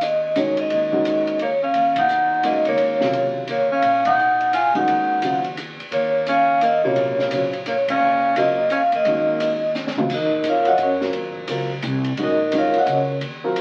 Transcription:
Already playing: upright bass D#2
0.01 vibraphone D#5, hi-hat pedal, ride
0.36 upright piano D#3 G#3 C#4 F#4, vibraphone C#5, hi-hat pedal, ride
0.57 vibraphone D#5, muted upright bass stroke, ride
0.70 upright bass D#2, ride
0.92 upright piano D#3 G#3 C#4 F#4
1.05 hi-hat pedal, ride
1.27 ride
1.39 tenor saxophone A#3, vibraphone C#5, ride
1.63 tenor saxophone C#4, vibraphone F5
1.74 upright bass D#2, ride
1.96 tenor saxophone D#4, vibraphone F#5, kick, ride
2.08 hi-hat pedal
2.43 upright piano D#3 G#3 C#4 F#4, tenor saxophone A#3, vibraphone D#5, hi-hat pedal, ride
2.65 upright bass D2, tenor saxophone A#3, vibraphone C#5, ride
2.77 upright bass D#2, ride
3.01 upright piano C3 C#3 F#3 F4, snare
3.13 ride
3.47 tenor saxophone A#3, vibraphone C#5, hi-hat pedal, ride
3.71 tenor saxophone C#4, vibraphone F5
3.82 upright bass A#1, ride
4.05 tenor saxophone D#4, vibraphone F#5, kick, ride
4.18 hi-hat pedal
4.41 ride
4.53 tenor saxophone F4, vibraphone G#5, hi-hat pedal, ride
4.74 upright bass E2, upright piano D#3 G#3 C#4 F#4, tenor saxophone D#4, vibraphone F#5, ride
4.87 upright bass D#2, ride
5.22 upright piano C#3 F#3 C4 F4, hi-hat pedal, ride
5.44 ride
5.57 hi-hat pedal, ride
5.78 muted upright bass stroke, ride
5.91 upright bass D#2, tenor saxophone A#3, vibraphone C#5, ride
6.27 tenor saxophone C#4, vibraphone F5, hi-hat pedal, ride
6.61 tenor saxophone A#3, vibraphone D#5, hi-hat pedal, ride
6.83 upright piano C3 C#3 F#3 F4, tenor saxophone A#3, vibraphone C#5
6.96 upright bass A#1, ride
7.19 snare
7.31 upright piano C#3 F#3 C4 F4, hi-hat pedal, ride
7.53 ride
7.66 tenor saxophone A#3, vibraphone C#5, hi-hat pedal, ride
7.88 tenor saxophone C#4, vibraphone F5, kick, ride
8.00 upright bass F#1
8.36 upright piano C#3 F#3 C4 F4, tenor saxophone A#3, vibraphone D#5, hi-hat pedal, ride
8.70 tenor saxophone C#4, vibraphone F5, hi-hat pedal, ride
8.92 upright bass E2, tenor saxophone A#3, vibraphone D#5, ride
9.04 upright bass D#2, upright piano D#3 G#3 C#4 F#4, ride
9.40 hi-hat pedal, ride
9.75 snare, hi-hat pedal
9.87 snare
9.96 upright bass C#2, upright piano C#3 F#3 C4 F4, mid tom
10.09 upright bass D#2, kick, crash
10.14 vibraphone D#4 F#4 A#4 D#5
10.31 kick
10.43 upright bass F2, hi-hat pedal, ride
10.49 vibraphone F4 A#4 C#5 F5
10.65 vibraphone F#4 C#5 D#5 F#5, ride
10.78 upright bass F#2, hi-hat pedal, ride
10.83 vibraphone C#4 F#4 A#4 C#5
11.00 upright piano F#3 C4 F4 A#4, snare
11.13 upright bass D#2, ride
11.35 muted upright bass stroke, kick
11.48 upright bass C#2, upright piano F#3 C4 F4 A#4, hi-hat pedal, ride
11.82 upright bass C2, hi-hat pedal, ride
12.04 ride
12.17 upright bass A#1, upright piano D#3 G#3 C#4 F#4, ride
12.23 vibraphone D#4 F#4 A#4 D#5
12.52 upright bass F2, upright piano D#3 G#3 C#4 F#4, hi-hat pedal, ride
12.58 vibraphone F4 A#4 C#5 F5
12.74 ride
12.78 vibraphone F#4 C#5 D#5 F#5
12.86 upright bass C#2, hi-hat pedal, ride
12.92 vibraphone C#4 F#4 A#4 C#5
13.21 upright bass D#2, ride
13.44 upright piano F#3 C4 F4 A#4
13.56 upright bass F2, ride

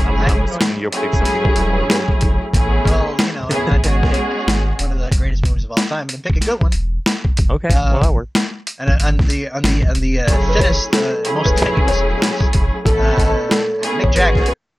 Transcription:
Already playing: sub bass F#1, string section F#3 A3 C#4 E4 G#4
0.27 kick, closed hi-hat
0.61 snare, closed hi-hat
0.91 string section F#3 A3 C#4 E4 G#4, closed hi-hat
1.13 sub bass E1, kick
1.25 snare, closed hi-hat
1.45 kick
1.56 sub bass E1, closed hi-hat
1.90 snare, closed hi-hat
2.08 kick
2.21 sub bass F#1, kick, closed hi-hat
2.52 sub bass A1, string section A3 B3 C#4 E4 G#4, kick, closed hi-hat
2.85 sub bass G#1, kick, closed hi-hat
3.19 snare, closed hi-hat
3.49 string section A3 B3 C#4 E4 G#4, closed hi-hat
3.72 sub bass A1, kick
3.82 sub bass G#1, string section G#3 B3 C#4 F#4 G#4, closed hi-hat
4.03 kick, snare
4.14 closed hi-hat
4.47 sub bass G#1, snare, closed hi-hat
4.79 sub bass E1, closed hi-hat
5.12 sub bass F#1, kick, closed hi-hat
5.44 kick, closed hi-hat
5.77 snare, closed hi-hat
6.09 closed hi-hat
6.30 sub bass E1, kick
6.41 snare, closed hi-hat
6.61 kick
6.72 sub bass E1, closed hi-hat
7.06 snare, closed hi-hat
7.25 kick
7.37 sub bass F#1, kick, closed hi-hat
7.70 sub bass A1, kick, closed hi-hat
8.02 sub bass G#1, kick, closed hi-hat
8.35 snare, closed hi-hat
8.67 closed hi-hat
8.88 sub bass A1, kick
8.99 sub bass G#1, closed hi-hat
9.19 kick, snare
9.30 closed hi-hat
9.64 sub bass G#1, snare, closed hi-hat
9.83 kick
9.95 sub bass E1, closed hi-hat
10.27 sub bass F#1, string section F#3 A3 C#4 E4 G#4, kick, closed hi-hat
10.48 upright piano B4
10.60 upright piano C#5, kick, closed hi-hat
10.92 upright piano A4, snare, closed hi-hat
11.23 string section F#3 A3 C#4 E4 G#4, closed hi-hat
11.44 sub bass E1, upright piano B4, kick
11.57 snare, closed hi-hat
11.77 kick
11.88 sub bass E1, upright piano C#5, closed hi-hat
12.22 snare, closed hi-hat
12.41 kick
12.53 sub bass F#1, kick, closed hi-hat
12.85 sub bass A1, string section A3 B3 C#4 E4 A4, upright piano A4, kick, closed hi-hat
13.18 sub bass G#1, kick, closed hi-hat
13.49 upright piano A4, snare, closed hi-hat
13.81 string section A3 B3 C#4 E4 G#4, closed hi-hat
14.03 sub bass A1, upright piano C#5, kick
14.14 sub bass G#1, string section G#3 B3 C#4 F#4 G#4, upright piano B4, closed hi-hat
14.35 kick, snare
14.46 upright piano B4, closed hi-hat

